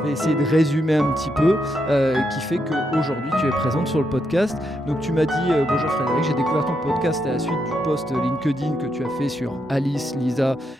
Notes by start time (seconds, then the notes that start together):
Already playing: G#2 B4 B5
0.20 E3 G#3 E4 E5 E6
1.00 C#2 C#5 C#6
1.36 C#3 G#3 E4 D#5 D#6
1.75 E5 E6
2.15 G#2 G#5 G#6
2.55 C#3 G#3 E4
2.72 F#5 F#6
2.93 E5 E6
3.32 F#2 D#5 D#6
3.52 C#5 C#6
3.73 C#3 A3 A4
4.50 C#2
4.89 C#3 A3 A4
5.28 F#5 F#6
5.50 E5 E6
5.69 G#1 D#5 D#6
5.88 C#5 C#6
6.07 E3 B3 G#4 B4 B5
6.38 A5
6.46 C#5 C#6
6.68 B4 B5
6.88 A1 A4 A5
7.29 E3 C#4 F#4
7.48 B4 B5
7.71 C#5 C#6
8.15 B1 C#5 C#6
8.61 E3 B3 F#4
9.05 B4 B5
9.51 B1
9.95 D#3 B3 F#4